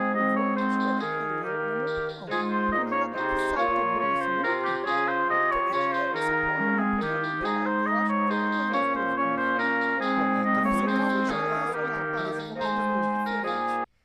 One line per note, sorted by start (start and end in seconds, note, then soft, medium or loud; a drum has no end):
0.00 0.97 G#2 medium
0.00 1.02 G#2 medium
0.00 0.53 G#3 soft
0.00 0.15 C4 medium
0.00 0.54 C4 medium
0.00 0.54 D#4 soft
0.00 0.14 G#4 medium
0.14 0.58 C4 medium
0.14 0.36 D#5 medium
0.36 0.56 C#5 medium
0.54 0.95 G#3 soft
0.54 0.97 C4 soft
0.54 0.97 D#4 soft
0.54 0.99 C5 medium
0.58 1.03 C4 medium
0.58 tambourine soft
0.80 tambourine medium
0.96 1.40 D#3 soft
0.96 1.40 G#3 soft
0.96 1.39 A#3 soft
0.96 1.40 D#4 soft
1.00 1.43 D#3 medium
1.00 1.43 G#4 medium
1.00 1.44 A#4 medium
1.00 tambourine medium
1.40 2.06 D#3 soft
1.40 2.09 D#3 soft
1.40 2.26 A#3 soft
1.40 2.27 D#4 soft
1.40 2.08 G4 medium
1.44 2.08 A#4 soft
1.87 tambourine soft
2.09 tambourine soft
2.27 2.74 G#2 medium
2.27 3.10 G#3 medium
2.27 3.12 C4 soft
2.27 3.13 D#4 medium
2.27 2.41 G#4 medium
2.31 2.70 G#2 medium
2.31 2.73 F4 medium
2.31 tambourine medium
2.50 2.71 C5 medium
2.72 3.12 A#2 medium
2.72 3.16 A#2 medium
2.72 2.79 F4 medium
2.72 2.82 D#5 medium
2.78 3.15 D#4 medium
2.92 3.02 C#5 medium
3.12 3.55 C3 medium
3.12 3.55 G#3 medium
3.12 3.56 C4 medium
3.12 3.57 D#4 medium
3.12 3.58 D#4 medium
3.12 3.56 C5 medium
3.16 3.58 C3 medium
3.16 tambourine soft
3.39 tambourine medium
3.56 3.98 A#2 medium
3.56 4.03 A#2 medium
3.56 4.82 F4 medium
3.56 4.42 F4 medium
3.56 4.83 A#4 medium
3.56 4.81 C#5 medium
3.56 3.99 C#5 medium
3.56 tambourine medium
3.99 4.45 C#3 medium
3.99 4.40 C#3 medium
3.99 4.22 C#5 loud
4.21 4.43 C5 medium
4.43 4.87 C3 medium
4.43 4.83 C3 medium
4.43 4.48 G4 medium
4.43 4.53 A#4 medium
4.43 tambourine medium
4.47 4.86 F4 medium
4.64 4.74 G4 medium
4.64 tambourine medium
4.83 5.26 C#3 medium
4.83 5.28 C#3 medium
4.83 6.10 F4 medium
4.83 5.70 F4 medium
4.83 6.11 G#4 medium
4.83 5.10 G#4 loud
4.83 6.09 C#5 medium
4.83 tambourine medium
5.08 5.30 C5 medium
5.29 5.71 C3 medium
5.29 5.68 C3 medium
5.29 5.53 D#5 loud
5.51 5.73 C#5 medium
5.71 6.11 C#3 medium
5.71 6.14 C#3 medium
5.71 6.15 F4 medium
5.71 5.94 C#5 loud
5.71 tambourine medium
5.92 6.14 C5 medium
5.92 tambourine medium
6.11 6.54 D#3 medium
6.11 6.60 D#3 medium
6.11 6.96 A#3 medium
6.11 6.97 D#4 medium
6.11 6.58 D#4 medium
6.11 6.98 G#4 medium
6.11 6.80 A#4 medium
6.16 tambourine medium
6.57 6.97 G#3 medium
6.57 7.03 G#3 medium
6.57 6.80 C#4 medium
6.78 7.02 C4 medium
6.78 7.01 G#4 medium
6.97 7.40 D#3 medium
6.97 7.40 A#3 soft
6.97 7.40 D#4 soft
6.97 7.42 A#4 soft
6.97 7.23 A#4 medium
6.97 tambourine soft
7.01 7.44 D#3 medium
7.01 7.45 G4 medium
7.24 tambourine medium
7.40 8.69 G#2 medium
7.40 8.26 C4 soft
7.40 8.26 D#4 soft
7.40 7.84 D#4 medium
7.40 8.27 G#4 soft
7.40 7.67 G#4 medium
7.45 8.74 G#2 medium
7.45 tambourine medium
7.66 7.88 C5 medium
7.86 8.29 D#4 medium
7.86 8.08 D#5 loud
8.09 8.32 C#5 medium
8.27 8.70 C4 soft
8.27 8.71 D#4 soft
8.27 8.75 D#4 medium
8.27 8.72 G#4 soft
8.27 8.73 C5 medium
8.27 tambourine soft
8.52 tambourine medium
8.70 10.00 A#2 medium
8.70 9.97 A#2 medium
8.70 9.53 A#3 medium
8.70 9.55 C#4 soft
8.70 9.15 C#4 medium
8.70 9.55 F4 medium
8.70 tambourine medium
8.74 8.94 C#5 loud
8.96 9.16 C5 medium
9.16 9.58 C#4 medium
9.16 9.37 C#5 medium
9.37 9.58 C5 loud
9.54 9.98 A#3 medium
9.54 9.97 C#4 medium
9.54 9.98 F4 medium
9.59 10.00 C#4 medium
9.59 9.63 D#4 medium
9.59 10.00 A#4 loud
9.59 tambourine soft
9.81 tambourine medium
9.97 11.25 G#2 medium
9.97 11.26 G#2 medium
9.97 10.81 C4 medium
9.97 10.83 D#4 medium
9.97 10.84 G#4 medium
9.97 10.43 G#4 medium
10.02 10.41 C4 medium
10.02 tambourine medium
10.44 10.86 C4 medium
10.44 10.64 D#5 loud
10.65 10.86 C#5 medium
10.83 11.25 C4 medium
10.83 11.26 D#4 medium
10.83 11.27 G#4 medium
10.87 11.33 C4 medium
10.87 11.31 C5 medium
10.87 tambourine medium
11.09 tambourine medium
11.26 11.72 D#3 medium
11.26 11.67 A#3 soft
11.26 11.68 D#4 soft
11.26 11.70 G#4 soft
11.26 11.73 G#4 medium
11.30 11.69 D#3 medium
11.30 11.73 A#4 medium
11.30 tambourine medium
11.68 12.35 D#3 medium
11.68 12.55 A#3 soft
11.68 12.55 D#4 soft
11.68 12.56 A#4 soft
11.73 12.38 D#3 medium
11.73 12.37 G4 medium
11.73 12.37 A#4 medium
12.17 tambourine soft
12.39 tambourine medium
12.55 13.42 G#2 soft
12.55 13.41 C4 soft
12.55 13.41 D#4 soft
12.55 13.42 G#4 soft
12.60 13.42 G#2 soft
12.60 13.21 C5 medium
12.60 12.66 A#5 soft
12.60 tambourine medium
12.65 13.42 G#5 medium
13.26 13.44 A#4 medium
13.26 tambourine soft
13.42 13.85 A#2 soft
13.42 13.84 C4 soft
13.42 13.85 D#4 soft
13.42 13.85 G#4 medium
13.42 13.85 G#4 soft
13.47 13.85 G#5 medium
13.47 tambourine soft